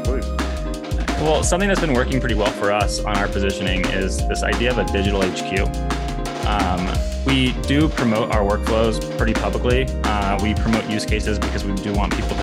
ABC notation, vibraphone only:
X:1
M:4/4
L:1/8
Q:1/4=174
K:Cm
V:1 name="Vibraphone"
e4- e z f2 | e3 z d2 e2 | c3 c3 d2 | f3 a f3 f- |
f4- f z f2 | e3 z d2 e2 | c3 c3 z2 | e3 g f3 e- |
e4- e z f2 |]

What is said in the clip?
please. Well, something that's been working pretty well for us on our positioning is this idea of a digital HQ. Um, we do promote our workflows pretty publicly. Uh, we promote use cases because we do want people to